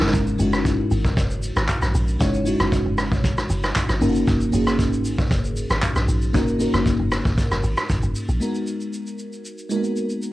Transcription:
Already playing: G#3 C#4 D#4 E4 A#4
0.01 F#1, snare
0.07 snare
0.14 F#1, kick, hi-hat pedal, shaker
0.27 shaker
0.38 F#1 G#3 C#4 D#4 E4 F#4, open hi-hat, shaker
0.53 cross-stick, shaker
0.65 kick, hi-hat pedal, shaker
0.91 G#1, open hi-hat, shaker
1.05 kick, shaker
1.17 F#1, kick, hi-hat pedal, shaker
1.30 shaker
1.43 open hi-hat, shaker
1.56 G#1, cross-stick, shaker
1.69 kick, clap, hi-hat pedal, shaker
1.82 A#1, cross-stick, shaker
1.95 A#1, open hi-hat, shaker
2.08 shaker
2.19 F#1 G#3 C#4 D#4 E4 C#5, kick, hi-hat pedal, shaker
2.34 shaker
2.45 G#3 C#4 D#4 E4 F#4, open hi-hat, shaker
2.60 F#1, cross-stick, shaker
2.72 kick, hi-hat pedal, shaker
2.86 F#1
2.98 cross-stick, open hi-hat, shaker
3.12 G#1, kick, shaker
3.24 kick, hi-hat pedal, shaker
3.38 cross-stick, shaker
3.50 F#1, open hi-hat, shaker
3.63 cross-stick, shaker
3.76 kick, clap, hi-hat pedal, shaker
3.89 G#1, cross-stick, shaker
4.00 F#1 A#3 C#4 D#4 F4 A#4, open hi-hat, shaker
4.08 F#4
4.15 shaker
4.27 F#1, kick, hi-hat pedal, shaker
4.41 shaker
4.52 F#1 A#3 C#4 D#4 F#4 G#4, open hi-hat, shaker
4.67 cross-stick, shaker
4.79 kick, hi-hat pedal, shaker
4.93 shaker
5.05 G#1, open hi-hat, shaker
5.18 kick, shaker
5.31 F#1, kick, hi-hat pedal, shaker
5.44 shaker
5.56 open hi-hat, shaker
5.70 G#1, cross-stick, shaker
5.82 kick, clap, hi-hat pedal, mid tom, shaker
5.96 A#1, cross-stick, shaker
6.08 A#1, open hi-hat, shaker
6.22 shaker
6.33 F#1 A#3 C#4 D#4 F#4 A#4, kick, hi-hat pedal, shaker
6.48 shaker
6.59 A#3 C#4 D#4 F#4 A#4, open hi-hat, shaker
6.74 F#1, cross-stick, shaker
6.86 kick, hi-hat pedal, shaker
6.99 F#1
7.12 cross-stick, open hi-hat, shaker
7.25 G#1, kick, shaker
7.38 kick, hi-hat pedal, shaker
7.51 F#1, cross-stick, shaker
7.63 G#1, open hi-hat, shaker
7.77 cross-stick, shaker
7.89 G#1, kick, hi-hat pedal, shaker
8.03 F#1, shaker
8.15 open hi-hat, shaker
8.29 A#1, shaker
8.40 G#3 B3 D#4 F#4 A#4, shaker
8.55 shaker
8.67 shaker
8.81 shaker
8.93 shaker
9.07 shaker
9.19 shaker
9.33 shaker
9.45 shaker
9.58 shaker
9.69 G#3 A#3 D#4 F#4 A#4, shaker
9.76 B3
9.84 shaker
9.96 shaker
10.09 shaker
10.22 shaker

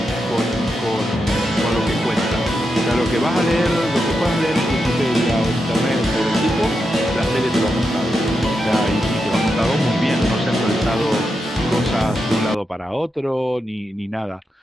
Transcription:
Already playing: B2 F#3 B3 D#4
0.07 B1 B2 F#3 B3, kick, open hi-hat
0.24 A1
0.37 B1 B2 F#3 B3, snare, open hi-hat
0.53 B1, kick
0.67 B1 B2 F#3 B3 D#4, kick, open hi-hat
0.82 B1 B2 F#3 B3 D#4
0.98 B1 B2 F#3 B3, snare
1.12 G#1, floor tom
1.27 A1 A2 E3 A3 C#4 E4 B4, kick, crash
1.44 A4
1.57 E2 A2 E3 A3 C#4 E4 B4, snare, open hi-hat
1.72 A1 B4, kick
1.87 A1 A2 E3 A3 C#4 E4 A4, kick, open hi-hat
2.01 A1 B4
2.16 E2 A2 E3 A3 C#4 E4 B4, snare, open hi-hat
2.31 D#1 A2 E3 A3 A4, kick
2.46 E1 E2 B2 E3 G#3 B3 E4 B4, kick, open hi-hat
2.62 E1 G#4
2.76 E1 E3 G#3 B3 E4, snare, open hi-hat
2.91 E1, kick
3.06 E1 E3 G#3 B3 E4, kick, open hi-hat
3.21 E1
3.36 E1 E3 G#3 B3 E4, snare, open hi-hat
3.50 G#1 E2 B2 E3, kick
3.65 A1 A2 E3 A3 C#4 E4 B4, kick, open hi-hat
3.84 A4
3.95 E2 A2 E3 A3 C#4 E4 B4, snare, open hi-hat
4.10 A1 B4, kick
4.25 A1 A2 E3 A3 C#4 E4 A4, kick, open hi-hat
4.40 A1 B4
4.55 E2 A2 E3 A3 C#4 E4 B4, snare, open hi-hat
4.69 E2 E3 A3 A4, kick
4.74 A2
4.84 E1 E2 B2 E3 G#3 B3 E4 B4, kick, open hi-hat
5.00 E1 E4
5.14 E1 E3 G#3 B3 E4, snare, open hi-hat
5.30 E1, kick
5.44 E1 E3 G#3 B3 E4, kick, open hi-hat
5.60 E1
5.74 E1 E3 G#3 B3 E4, snare, open hi-hat
5.87 E1 E2 B2 E3, snare
6.03 A1 A2 E3 A3 C#4 E4, kick, crash
6.20 B5
6.33 E2 A2 E3 A3 C#4 E4 A5, snare, open hi-hat
6.49 A1 G#5, kick
6.63 A1 A2 E3 A3 C#4 E4 F#5, kick, open hi-hat
6.81 A1 E5
6.93 E2 A2 E3 A3 C#4 E4 C#5, snare, open hi-hat
7.08 E2 A2 E3 A3 B4, kick
7.22 E1 E2 B2 E3 G#3 B3 E4, kick, open hi-hat
7.39 E1
7.52 E1 E3 G#3 B3 E4, snare, open hi-hat
7.68 E1, kick
7.82 E1 E3 G#3 B3 E4, kick, open hi-hat
7.99 E1
8.12 E1 E3 G#3 B3 E4, snare, open hi-hat
8.28 E1 E2 B2 E3, kick
8.42 A1 A2 E3 A3 C#4 E4 B5, kick, open hi-hat
8.59 G5
8.72 E2 A2 E3 A3 C#4 E4 B5, snare, open hi-hat
8.88 A1 A5, kick
9.02 A1 A2 E3 A3 C#4 E4 E5, kick, open hi-hat
9.17 A1 A5
9.31 E2 A2 E3 A3 C#4 E4 G5, snare, open hi-hat
9.47 E2 A2 E3 A3 B4, kick
9.62 E1 E2 B2 E3 G#3 B3 E4 E5, kick, snare
9.77 E1 E5, snare
9.91 E1 E3 G#3 B3 E4
10.07 A#1, snare
10.21 B1 B2 D#3 F#3 B3 D#4, kick, snare
10.37 B1
10.52 B1 B2 D#3 F#3 B3 D#4, snare
10.67 B1, snare
10.81 E1 E2 B2 E3, kick, open hi-hat
10.96 D2 D3 A3 D4
11.11 snare, open hi-hat
11.42 open hi-hat
11.56 E1 E2 B2 E3, kick
11.71 E1 E2 B2, snare, open hi-hat
11.85 B1 B2 F#3 B3, kick
12.00 E1 E2 B2, kick, open hi-hat
12.15 D2 D3 A3 D4, kick
12.31 snare, open hi-hat

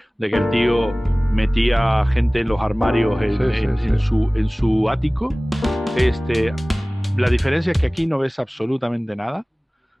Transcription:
0.33 G1 A#3 D4 F4 A4
1.05 F1
1.76 C2
2.35 muted upright bass stroke
2.47 A1
2.81 A#1 B3 D4 F4 F#4
2.91 G#4
3.88 G#1
4.46 muted upright bass stroke
4.59 B1
5.17 muted upright bass stroke
5.30 D2
5.52 snare
5.62 D#2 A#3 D4 F4 G4, snare
5.87 snare
5.99 kick, closed hi-hat
6.35 closed hi-hat
6.58 closed hi-hat
6.70 G2, snare, closed hi-hat
7.04 closed hi-hat
7.27 muted upright bass stroke, kick, closed hi-hat
7.39 F2, closed hi-hat
7.75 kick, closed hi-hat
7.97 muted upright bass stroke, closed hi-hat

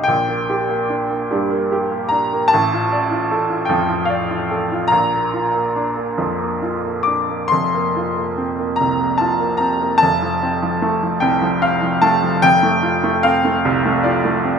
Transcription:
Already playing: D#4 G4
0.04 G5
0.08 A#1 A#2
0.29 A#3
0.50 G4
0.69 A#3
0.90 D4
1.11 A#3
1.31 G2 G3
1.51 A#3
1.72 G4
1.91 A#3
2.09 D4 A#5
2.33 A#3
2.48 A5
2.53 A1 A2
2.73 F4
2.92 D5
3.11 F4
3.31 A4
3.50 F4
3.65 F2 F3 G5
3.90 F4
4.05 F5
4.10 D5
4.31 F4
4.51 A4
4.72 F4
4.88 A#1 A#5
4.92 A#2
5.14 A#3
5.33 F4
5.54 A#3
5.76 D4
5.96 A#3
6.18 F2 F3
6.41 A#3
6.62 F4
6.85 A#3
7.03 D4 D6
7.29 A#3
7.48 F1 F2 C6
7.74 A#3
7.96 F4
8.17 A#3
8.38 C4
8.59 A#3
8.76 A#5
8.80 C2 C3
9.00 A#3
9.18 F4 A5
9.40 A#3
9.57 C4 A#5
9.81 A#3
9.98 A5
10.02 F1 F2
10.22 F3
10.43 C4
10.63 F3
10.82 A3
11.03 F3
11.20 C2 C3 G5
11.42 F3
11.62 C4 F5
11.82 F3
12.02 A3 A5
12.23 F3
12.42 F1 F2 G5
12.63 A3
12.83 F4
13.04 A3
13.23 C4 F5
13.45 A3
13.65 C2 C3
13.86 A3
14.04 F4 D5
14.25 A3
14.45 C4

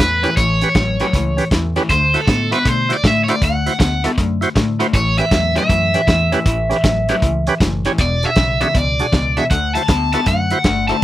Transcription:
0.00 E2 A2 E3 B4, snare
0.23 A2 E3 C#4 G4 B4, snare, closed hi-hat
0.37 A1 A2 E3 C#5, kick, closed hi-hat
0.61 C#4 G4 B4, snare, closed hi-hat
0.75 A1 A2 F#3, kick, snare, closed hi-hat
1.00 A2 F#3 C#4 G4 B4, snare, closed hi-hat
1.13 C#2 A2 E3, kick, snare, closed hi-hat
1.37 C#4 G4 B4, snare, closed hi-hat
1.51 E2 A2 E3, kick, snare, closed hi-hat
1.76 A2 E3 C#4 G4 B4, snare, closed hi-hat
1.89 D2 D3 A3 C5, kick, snare, closed hi-hat
2.14 E4 F#4 A4 C5, snare, closed hi-hat
2.27 A2 D3 B3, kick, snare, closed hi-hat
2.51 D3 B3 E4 F#4 B4 C5, snare, closed hi-hat
2.65 B2 D3 A3 C5, kick, snare, closed hi-hat
2.89 E4 F#4 C5, snare, closed hi-hat
2.93 D5
3.04 A2 D3 A3 E5, kick, snare, closed hi-hat
3.24 C#5
3.28 D3 A3 E4 F#4 C5 D5, snare, closed hi-hat
3.42 D2 D3 A3 F#5, kick, closed hi-hat
3.66 E4 F#4 C5, snare, closed hi-hat
3.79 D2 D3 B3, kick, snare, closed hi-hat
4.04 D3 B3 E4 F#4 A4, snare, closed hi-hat
4.18 F#2 D3 A3, kick, snare, closed hi-hat
4.41 E4 F#4 C5, snare, closed hi-hat
4.55 A2 D3 A3, kick, snare, closed hi-hat
4.79 D3 A3 E4 F#4 C5, snare, closed hi-hat
4.93 A1 A2 E3 C#5, kick, closed hi-hat
5.18 C#4 G4 B4 E5, snare, closed hi-hat
5.31 E2 A2 F#3, kick, snare, closed hi-hat
5.55 A2 F#3 C#4 G4 B4 E5, snare, closed hi-hat
5.69 F#2 A2 E3, kick, snare, closed hi-hat
5.94 C#4 G4 B4, snare, closed hi-hat
6.07 E2 A2 E3, kick, snare, closed hi-hat
6.32 A2 E3 C#4 G4 B4, snare, closed hi-hat
6.46 A1 A2 E3, kick, closed hi-hat
6.69 C#4 G4 B4, snare, closed hi-hat
6.84 A1 A2 F#3, kick, snare, closed hi-hat
7.09 A2 F#3 C#4 G4 B4, snare, closed hi-hat
7.22 C#2 A2 E3, kick, closed hi-hat
7.47 C#4 G4 B4, snare, closed hi-hat
7.60 F#1 A2 E3, kick, snare, closed hi-hat
7.85 A2 E3 C#4 G4 C#5, snare, closed hi-hat
7.98 E1 E2 B2 D5, kick, snare, closed hi-hat
8.23 D4 F#4 G#4 E5, snare, closed hi-hat
8.36 B1 E2 C#3, kick, snare, closed hi-hat
8.61 E2 C#3 D4 F#4 G#4 E5, snare, closed hi-hat
8.74 C#2 E2 B2 D5, kick, closed hi-hat
8.99 D4 F#4 G#4, snare, closed hi-hat
9.12 C#2 E2 B2, kick, snare, closed hi-hat
9.37 E2 B2 D4 F#4 G#4 E5, snare, closed hi-hat
9.50 D2 D3 A3 F#5, kick, closed hi-hat
9.75 E4 F#4 C5 A5, snare, closed hi-hat
9.88 D2 D3 B3, kick, snare, closed hi-hat
10.13 D3 B3 E4 F#4 A4 A5, snare, closed hi-hat
10.26 F#2 D3 A3 F#5, kick, snare, closed hi-hat
10.50 E4 F#4 C5, snare, closed hi-hat
10.64 G1 D3 A3, kick, snare, closed hi-hat
10.88 D3 A3 E4 F#4 C5 A5, snare, closed hi-hat

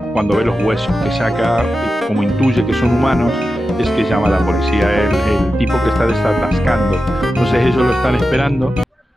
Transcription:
Already playing: D#2
0.03 D#3 D#4 D#5, high conga
0.17 high conga, claves
0.31 G3 G4 A#4, high conga
0.45 A#1 A#3 D5, high conga
0.60 G3 G4 A#4, high conga, claves
0.73 G3 C4 G4 A#4 D#5, high conga
0.88 A#1 D4 G5, high conga
1.01 C#3 C#4 C#5 F5, high conga
1.16 high conga, claves
1.30 F3 C4 F4 G#4 F5, high conga
1.44 high conga
1.58 D#2 C#3 A#3 C#4 C#5, claves
1.73 D#4 G5
1.86 G3 G4 A#4
2.01 A#3 C#4
2.14 C3 C4 D#4 C5
2.28 G#1 C3 C4 C5, high conga
2.43 high conga, claves
2.57 D#3 D#4 G4, high conga
2.70 D#2 C3 C4 G4 A#4 C5
2.85 F4 G#4, high conga, low conga, claves
2.98 D#3 D#4 G4, high conga
3.13 D#2, high conga
3.26 C#3 C#4 D#4 F#4 C#5, high conga
3.41 high conga, claves
3.55 F#3 C4 D#4 F#4 A#4, high conga
3.69 A#3 C#4, high conga
3.83 D2 F#3 A3 C4 F#4 A4, claves
3.97 high conga
4.11 D2 D3 D4 D5, high conga
4.25 C#2 F#4 A4, high conga, claves
4.39 C#3 C#4 F4 G#4 C#5, high conga
4.52 C#3 C#4 C#5, high conga
4.68 high conga, claves
4.81 F3 F4 G#4, high conga
4.96 C#2 C#3 C#4 D#4 G4 C#5
5.11 C#4 F4, high conga, low conga, claves
5.25 F3 F4 G#4, high conga, low conga
5.39 C2, high conga
5.53 C3 C4 C5, high conga
5.67 C4 D#4, high conga, claves
5.81 E3 E4 G#4, high conga
5.96 high conga
6.09 G#1 E3 D#4 E4 G#4, claves
6.23 high conga
6.36 F#1 C3 C4 C5, high conga
6.51 F1 A#3 D#4, high conga, claves
6.65 C3 C4 D#4 C5, high conga
6.79 C3 C4 C5, high conga
6.93 high conga, claves
7.07 D#3 D#4 F4, high conga
7.21 C2 C3 C4 G4 A#4 C5
7.35 F4 G#4, high conga, low conga, claves
7.50 D#3 D#4 F4, high conga, low conga
7.64 C2, high conga
7.78 C3 C4 F#4 A#4 C5, high conga
7.92 high conga, claves
8.06 D#3 D#4 F#4 G#4 C5, high conga
8.19 A#4 D#5, high conga
8.34 B1 D#3 D#4 F#4, claves
8.48 high conga
8.62 B1 B2 B3 B4, high conga
8.76 A#1 B3 D#4, high conga, claves

